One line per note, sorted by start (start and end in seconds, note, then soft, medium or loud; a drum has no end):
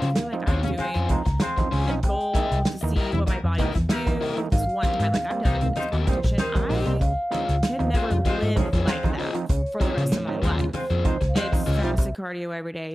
0.00 0.14 C#3 medium
0.00 0.82 F5 medium
0.00 snare soft
0.00 closed hi-hat medium
0.15 snare loud
0.15 closed hi-hat medium
0.15 high conga medium
0.33 0.43 F3 medium
0.33 0.44 C4 medium
0.33 0.44 D#4 medium
0.33 muted overdriven electric guitar stroke soft
0.46 0.72 D#2 medium
0.46 0.58 G#3 medium
0.46 0.58 C4 medium
0.46 0.69 C#4 medium
0.46 0.57 F4 medium
0.46 0.64 F4 medium
0.46 0.58 C5 loud
0.46 0.64 C#5 medium
0.46 kick medium
0.46 closed hi-hat medium
0.63 0.75 C#3 medium
0.63 muted overdriven electric guitar stroke medium
0.63 closed hi-hat medium
0.63 low conga medium
0.78 0.89 G#3 medium
0.78 0.89 C4 medium
0.78 0.89 F4 medium
0.78 0.89 C5 loud
0.78 1.08 G#5 loud
0.78 muted overdriven electric guitar stroke soft
0.78 muted picked electric bass stroke soft
0.78 closed hi-hat medium
0.78 muted conga medium
0.94 1.07 F2 medium
0.94 1.08 C#4 medium
0.94 1.08 F4 medium
0.94 1.09 C5 medium
0.94 closed hi-hat soft
1.09 1.22 F3 medium
1.09 1.20 G#3 medium
1.09 1.20 C4 medium
1.09 1.22 C4 medium
1.09 1.22 D#4 loud
1.09 1.20 F4 medium
1.09 1.20 C5 medium
1.09 1.39 A#5 medium
1.09 muted overdriven electric guitar stroke soft
1.09 kick medium
1.09 closed hi-hat medium
1.09 low conga medium
1.26 1.38 C#2 medium
1.26 muted overdriven electric guitar stroke soft
1.26 kick medium
1.26 snare soft
1.26 closed hi-hat soft
1.40 1.86 G#3 loud
1.40 1.86 C4 loud
1.40 1.86 F4 loud
1.40 1.86 C5 loud
1.40 1.73 C6 loud
1.40 muted overdriven electric guitar stroke soft
1.40 snare loud
1.40 closed hi-hat medium
1.40 high conga medium
1.56 1.68 F3 medium
1.56 1.69 C4 medium
1.56 1.69 D#4 medium
1.56 muted overdriven electric guitar stroke soft
1.56 kick medium
1.56 snare soft
1.56 closed hi-hat soft
1.56 high conga medium
1.71 1.89 C#2 medium
1.71 1.85 C#3 medium
1.71 1.93 C#4 medium
1.71 1.87 F4 medium
1.71 1.87 C#5 medium
1.71 1.87 G#5 medium
1.71 open hi-hat medium
1.88 2.03 B1 medium
1.88 2.00 F3 medium
1.88 2.00 C4 medium
1.88 2.00 D#4 medium
1.88 muted overdriven electric guitar stroke soft
1.88 snare soft
1.88 closed hi-hat medium
2.03 2.16 C2 loud
2.03 2.16 C3 medium
2.03 2.62 G5 medium
2.03 kick loud
2.03 closed hi-hat medium
2.03 muted conga soft
2.20 closed hi-hat soft
2.34 2.47 A#3 medium
2.34 2.47 D#4 medium
2.34 2.56 E4 medium
2.34 2.56 A#4 medium
2.34 2.56 E5 medium
2.34 kick medium
2.34 closed hi-hat medium
2.34 muted conga medium
2.51 2.63 C2 medium
2.51 snare soft
2.51 closed hi-hat medium
2.65 snare loud
2.65 closed hi-hat medium
2.65 high conga medium
2.81 2.94 D#2 medium
2.81 2.93 E3 medium
2.81 2.93 A#3 medium
2.81 2.93 D#4 medium
2.81 muted overdriven electric guitar stroke medium
2.81 closed hi-hat soft
2.96 3.08 G3 medium
2.96 3.08 A#3 medium
2.96 3.18 E4 medium
2.96 3.08 E4 medium
2.96 3.13 A#4 medium
2.96 3.08 A#4 loud
2.96 3.12 D#5 medium
2.96 kick medium
2.96 open hi-hat soft
3.12 3.25 E2 medium
3.12 3.24 C3 soft
3.12 muted overdriven electric guitar stroke soft
3.12 closed hi-hat medium
3.12 low conga medium
3.26 3.39 G3 medium
3.26 3.39 A#3 medium
3.26 3.39 E4 medium
3.26 3.39 A#4 loud
3.26 muted overdriven electric guitar stroke soft
3.26 muted picked electric bass stroke soft
3.26 kick medium
3.26 closed hi-hat medium
3.26 muted conga medium
3.44 3.56 F2 medium
3.58 3.71 E3 medium
3.58 3.70 G3 medium
3.58 3.71 A#3 medium
3.58 3.70 A#3 medium
3.58 3.71 D#4 medium
3.58 3.76 E4 medium
3.58 3.70 E4 medium
3.58 3.74 A#4 medium
3.58 3.70 A#4 medium
3.58 3.73 D#5 medium
3.58 kick medium
3.58 closed hi-hat medium
3.58 low conga medium
3.75 3.87 E2 medium
3.75 muted overdriven electric guitar stroke soft
3.75 kick medium
3.75 snare soft
3.75 closed hi-hat soft
3.89 4.35 G3 loud
3.89 4.35 A#3 loud
3.89 4.35 E4 medium
3.89 4.35 A#4 loud
3.89 muted overdriven electric guitar stroke soft
3.89 snare loud
3.89 closed hi-hat loud
3.89 high conga medium
4.06 4.17 E3 medium
4.06 4.17 A#3 medium
4.06 4.17 D#4 medium
4.06 kick loud
4.06 snare soft
4.06 closed hi-hat soft
4.06 high conga medium
4.21 4.33 C3 medium
4.21 4.38 E4 medium
4.21 4.36 A#4 medium
4.21 4.36 D#5 medium
4.21 open hi-hat medium
4.37 4.48 E3 medium
4.37 4.48 A#3 medium
4.37 4.48 D#4 medium
4.37 muted overdriven electric guitar stroke soft
4.37 closed hi-hat soft
4.52 4.65 G#1 loud
4.52 4.64 G#2 medium
4.52 4.64 D#3 medium
4.52 5.80 F5 loud
4.52 kick loud
4.52 closed hi-hat loud
4.52 muted conga soft
4.69 closed hi-hat soft
4.83 4.95 A#3 medium
4.83 5.05 C4 medium
4.83 4.95 C4 medium
4.83 5.05 G4 medium
4.83 5.05 A#4 medium
4.83 muted picked electric bass stroke soft
4.83 kick medium
4.83 closed hi-hat medium
4.83 muted conga medium
4.99 5.11 G#2 medium
4.99 snare soft
4.99 closed hi-hat medium
5.14 snare loud
5.14 closed hi-hat medium
5.14 high conga medium
5.30 5.41 G3 medium
5.30 5.41 A#3 medium
5.30 5.42 C4 medium
5.30 muted overdriven electric guitar stroke soft
5.30 closed hi-hat soft
5.45 5.70 C2 medium
5.45 5.56 G3 medium
5.45 5.57 A#3 medium
5.45 5.67 C4 medium
5.45 5.56 D#4 medium
5.45 5.61 G4 medium
5.45 5.57 A#4 medium
5.45 5.61 C5 medium
5.45 kick medium
5.45 closed hi-hat medium
5.61 5.73 G#2 soft
5.61 5.73 D#3 soft
5.61 muted overdriven electric guitar stroke soft
5.61 closed hi-hat medium
5.61 low conga medium
5.76 5.87 G3 medium
5.76 5.88 C4 medium
5.76 5.87 D#4 medium
5.76 5.88 C5 loud
5.76 5.90 D#5 loud
5.76 muted overdriven electric guitar stroke soft
5.76 muted picked electric bass stroke soft
5.76 closed hi-hat medium
5.76 muted conga medium
5.92 6.05 D#2 medium
5.92 6.07 C4 medium
5.92 6.07 G4 medium
5.92 6.07 A#4 medium
5.92 closed hi-hat soft
6.07 6.19 G3 medium
6.07 6.20 A#3 medium
6.07 6.20 C4 loud
6.07 6.19 C4 medium
6.07 6.19 D#4 medium
6.07 6.39 C5 medium
6.07 6.19 C5 medium
6.07 muted overdriven electric guitar stroke soft
6.07 kick medium
6.07 closed hi-hat medium
6.07 low conga medium
6.23 6.36 A#1 medium
6.23 muted overdriven electric guitar stroke soft
6.23 kick medium
6.23 snare soft
6.23 closed hi-hat soft
6.38 6.84 G3 loud
6.38 6.84 C4 medium
6.38 6.85 D#4 loud
6.38 6.67 A#4 loud
6.38 6.84 C5 loud
6.38 muted overdriven electric guitar stroke soft
6.38 snare loud
6.38 closed hi-hat medium
6.38 high conga medium
6.55 6.66 G3 medium
6.55 6.66 A#3 medium
6.55 6.66 C4 medium
6.55 muted overdriven electric guitar stroke medium
6.55 kick loud
6.55 snare soft
6.55 closed hi-hat soft
6.55 high conga medium
6.69 6.83 A#1 medium
6.69 6.81 G#2 medium
6.69 6.82 D#3 medium
6.69 6.91 C4 medium
6.69 6.86 G4 medium
6.69 6.86 C5 medium
6.69 7.01 D#5 medium
6.69 open hi-hat medium
6.85 7.01 C2 medium
6.85 6.97 G3 medium
6.85 6.97 A#3 medium
6.85 6.97 C4 medium
6.85 muted overdriven electric guitar stroke soft
6.85 snare soft
6.85 closed hi-hat soft
6.99 7.14 C#2 loud
6.99 7.13 C#3 medium
6.99 8.28 F5 loud
6.99 kick loud
6.99 closed hi-hat medium
6.99 muted conga soft
7.31 7.43 C4 medium
7.31 7.44 D#4 medium
7.31 7.54 F4 medium
7.31 7.54 G#4 loud
7.31 7.54 C#5 medium
7.31 closed hi-hat medium
7.31 muted conga medium
7.48 7.61 C#2 medium
7.48 snare soft
7.48 closed hi-hat medium
7.63 snare loud
7.63 closed hi-hat loud
7.63 high conga medium
7.79 7.92 D#2 medium
7.79 7.90 F3 medium
7.79 7.90 C4 medium
7.79 7.90 D#4 medium
7.79 muted overdriven electric guitar stroke soft
7.79 closed hi-hat soft
7.94 8.05 G#3 medium
7.94 8.05 C4 medium
7.94 8.16 F4 medium
7.94 8.05 F4 medium
7.94 8.11 G#4 medium
7.94 8.05 C5 medium
7.94 8.10 C5 medium
7.94 kick loud
7.94 closed hi-hat medium
8.10 8.23 F2 medium
8.10 8.21 C#3 soft
8.10 muted overdriven electric guitar stroke medium
8.10 closed hi-hat medium
8.10 low conga medium
8.25 8.37 G#3 medium
8.25 8.37 C4 loud
8.25 8.47 F4 medium
8.25 8.36 F4 medium
8.25 8.47 G#4 medium
8.25 8.48 C5 medium
8.25 8.37 C5 loud
8.25 8.57 D#5 loud
8.25 muted picked electric bass stroke soft
8.25 kick medium
8.25 closed hi-hat medium
8.25 muted conga medium
8.42 8.54 G#2 medium
8.42 closed hi-hat soft
8.56 8.68 F3 loud
8.56 8.68 F3 medium
8.56 8.68 G#3 medium
8.56 8.68 C4 medium
8.56 8.68 C#4 medium
8.56 8.69 D#4 loud
8.56 8.68 G#4 medium
8.56 8.85 C#5 medium
8.56 muted overdriven electric guitar stroke soft
8.56 kick medium
8.56 closed hi-hat medium
8.56 low conga medium
8.73 8.85 F2 medium
8.73 8.86 F4 medium
8.73 8.86 G#4 medium
8.73 8.87 C5 medium
8.73 kick medium
8.73 snare soft
8.73 closed hi-hat soft
8.87 9.33 G#3 loud
8.87 9.33 C4 loud
8.87 9.33 F4 loud
8.87 9.33 C5 loud
8.87 9.02 C5 medium
8.87 muted overdriven electric guitar stroke soft
8.87 snare loud
8.87 closed hi-hat medium
8.87 high conga medium
9.04 9.14 F3 medium
9.04 9.15 C4 medium
9.04 9.15 D#4 medium
9.04 kick loud
9.04 closed hi-hat soft
9.04 high conga medium
9.18 9.30 C#3 medium
9.18 9.36 F4 medium
9.18 9.34 G#4 medium
9.18 9.33 C5 medium
9.18 9.33 D#5 medium
9.18 open hi-hat medium
9.34 9.45 F3 medium
9.34 9.46 C4 medium
9.34 9.46 D#4 medium
9.34 muted overdriven electric guitar stroke soft
9.34 closed hi-hat soft
9.49 9.63 C#2 loud
9.49 9.62 C#3 medium
9.49 10.39 C#5 medium
9.49 kick loud
9.49 closed hi-hat medium
9.49 muted conga soft
9.66 closed hi-hat soft
9.80 9.93 C4 medium
9.80 9.93 D#4 medium
9.80 10.02 F4 medium
9.80 10.03 G#4 medium
9.80 10.03 C5 medium
9.80 muted picked electric bass stroke medium
9.80 kick medium
9.80 closed hi-hat medium
9.80 muted conga medium
9.97 10.09 C#3 medium
9.97 snare soft
9.97 closed hi-hat medium
10.12 snare loud
10.12 closed hi-hat medium
10.12 high conga medium
10.28 10.39 F3 medium
10.28 10.39 C4 medium
10.28 10.39 D#4 medium
10.28 muted overdriven electric guitar stroke medium
10.42 10.68 D#2 medium
10.42 10.54 G#3 medium
10.42 10.54 C4 medium
10.42 10.64 F4 medium
10.42 10.54 F4 medium
10.42 10.59 G#4 medium
10.42 10.54 C5 loud
10.42 10.59 C#5 medium
10.42 kick medium
10.42 closed hi-hat medium
10.59 10.70 C#3 medium
10.59 muted overdriven electric guitar stroke soft
10.59 closed hi-hat medium
10.59 low conga medium
10.73 10.85 G#3 medium
10.73 10.85 C4 medium
10.73 10.85 F4 medium
10.73 10.85 C5 medium
10.73 11.32 C5 loud
10.73 muted picked electric bass stroke soft
10.73 muted overdriven electric guitar stroke soft
10.73 closed hi-hat medium
10.73 muted conga medium
10.90 11.02 F2 medium
10.90 11.03 F4 medium
10.90 11.04 G#4 medium
10.90 11.04 C5 medium
10.90 closed hi-hat soft
11.05 11.17 F3 medium
11.05 11.16 G#3 medium
11.05 11.17 C4 medium
11.05 11.16 C4 medium
11.05 11.17 D#4 loud
11.05 11.16 F4 medium
11.05 11.16 C5 medium
11.05 muted overdriven electric guitar stroke soft
11.05 kick medium
11.05 closed hi-hat medium
11.05 low conga medium
11.21 11.33 C#2 medium
11.21 muted overdriven electric guitar stroke medium
11.21 kick medium
11.21 snare soft
11.21 closed hi-hat soft
11.29 11.36 F5 medium
11.35 11.82 G#3 loud
11.35 11.82 C4 loud
11.35 11.82 F4 loud
11.35 11.82 C5 loud
11.35 11.85 D#5 loud
11.35 muted overdriven electric guitar stroke soft
11.35 snare loud
11.35 closed hi-hat medium
11.35 high conga medium
11.52 11.63 F3 medium
11.52 11.63 C4 medium
11.52 11.63 D#4 medium
11.52 muted overdriven electric guitar stroke soft
11.52 kick loud
11.52 snare soft
11.52 closed hi-hat soft
11.52 high conga medium
11.67 11.84 C#2 medium
11.67 11.79 C#3 medium
11.67 11.89 F4 medium
11.67 11.83 G#4 loud
11.67 11.83 C#5 loud
11.67 open hi-hat medium
11.83 11.98 B1 medium
11.83 11.94 F3 medium
11.83 11.94 C4 medium
11.83 11.95 D#4 medium
11.83 12.15 E5 medium
11.83 muted overdriven electric guitar stroke medium
11.83 snare soft
11.83 closed hi-hat medium
11.98 12.11 C2 loud
11.98 12.10 C3 medium
11.98 kick loud
11.98 closed hi-hat medium
11.98 muted conga soft